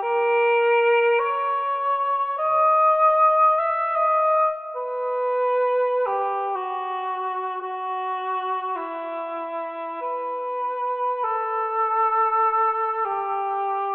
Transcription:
0.02 A#4
1.19 C#5
2.39 D#5
3.59 E5
3.96 D#5
4.76 B4
6.06 G4
6.55 F#4
7.61 F#4
8.76 E4
10.01 B4
11.24 A4
13.05 G4

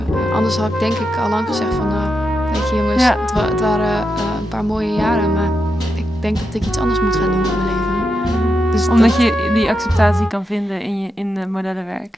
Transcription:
Already playing: F3 A#3
0.08 F#2 D#3 G#3 C#4 F#4, brush sweep
0.13 A#4 C5
0.71 C5
0.90 snare, hi-hat pedal
0.99 A#4
1.47 A#3 D#4 G#4 C5
1.53 F#4
1.72 C#2, brush sweep
1.80 D#4
2.54 snare, hi-hat pedal
2.59 C5
3.14 G#4
3.35 A#1 E3 G#3 C#4 F#4 A#4, brush sweep, snare
3.40 F#4
3.95 E4
4.17 snare, hi-hat pedal
4.73 muted upright bass stroke
4.78 D#4
4.96 D#2 E3 A#3 C#4 D#4, brush sweep
5.01 G4
5.80 snare, hi-hat pedal
6.35 A#1, snare
6.62 G#1, brush sweep, snare
6.66 F#4
7.14 D#3 G#3
7.19 F#3 C#4
7.25 A#4
7.44 snare, hi-hat pedal
7.49 F4
7.98 G#3 B3 G#4 F5, muted upright bass stroke
8.25 D#2, brush sweep, snare
8.33 F#4
9.07 C5, snare, hi-hat pedal
9.13 C#5
9.62 muted upright bass stroke
9.69 A#4
9.89 F2, brush sweep, snare
9.96 G#4

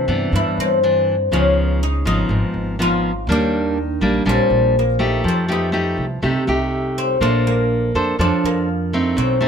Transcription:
Already playing: C3
0.08 G2 E3 B3 D4
0.32 G2 E4
0.57 G2 C4
0.83 E3 D4
1.31 C#2 C#3 F3 B3 C#4 D#4
1.83 D#4
2.05 G#1 F3 B3 D#4
2.29 G#1 G#2
2.54 G#1
2.79 F3 B3 D#4 F4
3.27 D#2 D#3 G3 A#3 D4
3.32 D4
4.01 A#1 G3 A#3 D4
4.25 A#1 A#2 G3 A#3 C4 D4
4.50 A#1
4.79 A#3
4.99 A3 D#4 G4
5.24 F2 F3
5.28 C4
5.48 A3 B3 D#4 G4
5.72 A3 D#4 G4
5.97 C2
6.22 C2 C3 A3 D#4 G4
6.47 C2 A3 D#4 G4
6.98 C4
7.21 A#1 A3 A#3 D4 A4 C5
7.47 A#3
7.94 F2 D4 A4 C5
8.19 F2 F3 D4 A4 C5
8.44 F2 A#3
8.93 A3 C4 D#4
9.17 B1 B2 C4
9.41 A3 C4 D#4

